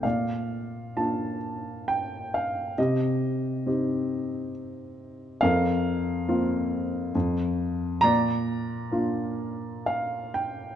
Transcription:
upright piano
0.03 A#2 D5 F5
0.96 A#3 D4 F4 A5
1.88 G5
2.34 F5
2.78 C3 G4 D#5
3.66 C4 D#4 G4
5.41 F2 A#4 F5
6.28 A#3 C4 F4
7.15 F2
8.01 A#2 D5 A#5
8.92 A#3 D4 F4
9.86 F5
10.34 G5

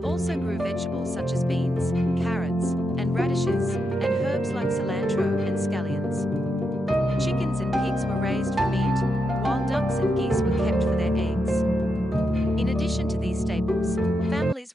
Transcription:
felt piano
0.03 F2 A4
0.19 F3
0.35 C4
0.48 A3
0.60 D5
0.76 F3
0.92 C4
1.06 A3
1.19 C3 C5
1.34 F3
1.49 C4
1.63 A3
1.76 F2 A4
1.92 F3
2.06 C4
2.20 A3
2.49 F3
2.63 C4
2.78 A3
2.90 C3
3.05 F3
3.18 C4 F4
3.33 A3
3.47 G2 G4
3.61 G3
3.75 A#3
3.91 G3 A#4
4.04 C5
4.20 D3
4.33 A#3
4.49 G3
4.62 D3 A#4
4.75 G3
4.89 A#3
5.03 G3 A4
5.18 G2 G4
5.33 D3
5.46 A#3
5.61 G3
5.90 D3
6.04 A#3
6.17 G3
6.32 D3
6.46 G3
6.62 A#3
6.74 G3
6.88 C2 D#5
7.03 G3
7.17 C4
7.31 A#3
7.60 G3
7.73 C4 G5
7.87 A#3
8.02 G2
8.15 G3
8.30 C4
8.46 A#3
8.57 C2 A5
8.73 G3
8.86 C4
9.02 A#3
9.29 G3 F5
9.45 C4 G5
9.60 A#3
9.74 G2 D5
9.90 G3 A#4
10.02 C4 G4
10.18 A#3
10.30 D2 A4
10.45 F#3 A#4
10.59 A3 D5
10.72 F#3 C5
10.87 D5
11.04 A2
11.18 A3
11.35 F#3
11.48 A2 C5
11.66 F#3
11.83 A3
11.97 F#3
12.12 D2 D#5
12.29 A2
12.47 A3
12.61 F#3
12.75 D5
12.92 A2
13.08 A3
13.23 F#3
13.39 A2
13.56 F#3
13.68 A3 G4
13.85 F#3
13.97 F2 A4
14.19 A3
14.40 C3 C5

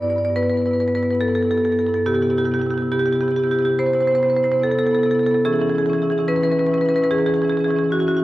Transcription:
marimba
0.01 G2 B3 D5
0.05 B3 E4
0.10 G2 E4 D5
0.16 G2 B3 D5
0.21 B3 E4 D5
0.29 G2 E4
0.36 G2 B3 E4 B4
0.43 G2 B3 E4 B4
0.50 B3 E4 B4
0.56 G2 E4 B4
0.62 B3
0.66 G2 E4 B4
0.71 B3 E4 B4
0.76 G2
0.80 B3 E4 B4
0.86 G2 B3 B4
0.90 E4
0.95 G2 B3 E4 B4
1.03 G2 B3 E4 B4
1.11 G2 B3 E4 B4
1.21 G2 B3 E4 A4
1.28 B3 E4 A4
1.32 G2 A4
1.38 G2 B3 E4
1.43 E4 A4
1.47 G2 B3 A4
1.52 B3 E4
1.58 G2 E4 A4
1.64 B3 E4 A4
1.70 G2 B3 A4
1.75 E4
1.79 G2 B3 E4 A4
1.87 G2 B3 E4 A4
1.94 G2 B3 E4 A4
2.06 C3 B3 E4 G4
2.14 C3 B3 E4 G4
2.22 C3 B3 E4 G4
2.30 C3 B3 E4 G4
2.37 B3 E4 G4
2.42 C3 E4 G4
2.47 B3
2.51 C3 B3 E4 G4
2.59 C3 B3 E4 G4
2.66 C3 B3 E4
2.70 E4 G4
2.77 C3 B3 G4
2.82 E4
2.91 C3 B3 E4 G4
2.99 C3 B3 E4 G4
3.05 B3 E4 G4
3.11 C3 B3 G4
3.15 E4
3.20 C3 B3 E4 G4
3.28 C3 B3 E4 G4
3.36 B3 E4 G4
3.42 C3 B3 G4
3.47 E4
3.51 C3 B3 E4 G4
3.59 C3 B3 E4 G4
3.65 B3 G4
3.69 C3 E4
3.78 C3 B3 E4 C5
3.86 C3 B3 E4 C5
3.93 C3 B3 E4 C5
4.00 E4 C5
4.05 C3 B3 C5
4.11 B3 E4
4.15 C3 E4 C5
4.20 B3 C5
4.25 C3 B3 E4
4.30 C3 C5
4.35 B3 E4 C5
4.43 C3 B3 E4 C5
4.51 C3 B3 E4 C5
4.59 C3 B3 E4 A4
4.67 C3 B3 E4 A4
4.75 B3 E4 A4
4.79 C3 E4
4.85 C3 B3 A4
4.91 B3 E4 A4
4.97 C3 B3 E4
5.03 C3 E4 A4
5.07 B3 A4
5.14 C3 B3 E4
5.19 B3 E4 A4
5.25 C3 A4
5.31 C3 B3 E4 A4
5.45 E3 C#4 E4 G#4
5.52 E3 C#4 E4 G#4
5.59 E3 C#4 E4 G#4
5.67 E3 C#4 E4 G#4
5.74 E3 C#4 E4 G#4
5.81 C#4 E4
5.86 E3 C#4 E4 G#4
5.93 E3 E4 G#4
5.98 C#4 G#4
6.03 E3 C#4 E4
6.10 E3 C#4 E4 G#4
6.18 E3 C#4 E4 G#4
6.28 E3 C#4 E4 B4
6.36 E3 C#4 E4 B4
6.42 E3 C#4 E4 B4
6.49 E3 C#4 E4 B4
6.57 E3 C#4 E4 B4
6.64 C#4 E4 B4
6.69 E3 E4
6.74 C#4 B4
6.78 E3 C#4 E4 B4
6.86 E3 C#4 E4 B4
6.94 E3 C#4 E4 B4
7.02 E3 E4 B4
7.11 E3 C#4 E4 G#4
7.18 E3 C#4 E4 G#4
7.26 E3 C#4 E4 G#4
7.34 C#4 E4 G#4
7.38 E3 G#4
7.43 C#4 E4
7.48 E3 G#4
7.52 C#4 E4
7.57 E3 C#4 E4 G#4
7.64 E3 C#4 G#4
7.69 E4 G#4
7.75 E3 C#4 E4 G#4
7.84 E3 C#4 E4
7.91 E3 C#4 E4 F#4
7.99 E3 C#4 E4 F#4
8.07 E3 C#4 E4 F#4
8.15 C#4 E4 F#4
8.20 E3

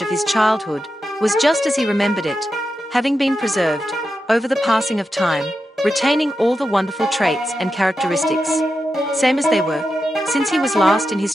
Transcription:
sitar
0.00 G#4
0.26 G4
0.77 A#4
1.02 G4
1.28 A#4
1.53 C#5
1.78 C5
2.02 A#4
2.28 G#4
2.52 A#4
2.79 A#4
3.27 G#4
3.41 G4
3.53 G#4
3.66 A#4
3.80 G#4
3.92 A#4
4.04 G4
4.30 A#4
4.55 C#5
4.67 C5
4.80 A#4
5.16 C#5
5.25 C5 C#5
5.40 A#4
5.78 C#5
5.90 C5
6.00 A#4
6.14 A#4
6.25 A#4
6.38 A#4
6.51 A#4
6.63 A#4
6.75 A#4
6.88 A#4
7.00 C4
7.12 A#4
7.23 A#3
7.36 A#4
7.49 A#4
7.61 A#4
7.74 A#4
7.85 A#4
7.97 C4
8.10 C#4
8.22 D#4
8.33 A#4
8.47 D#4
8.59 A#4
8.94 C#4
9.06 A#4
9.18 A#4
9.31 A#4
9.44 D#4
9.54 A#4
9.66 A#4
9.78 A#4
9.90 A#4
10.02 A#4
10.15 G4
10.27 A#4
10.40 G#4
10.48 F4 G4
10.63 G4
10.75 D#4
10.86 G4
10.98 A#4
11.10 A#4
11.22 A#4

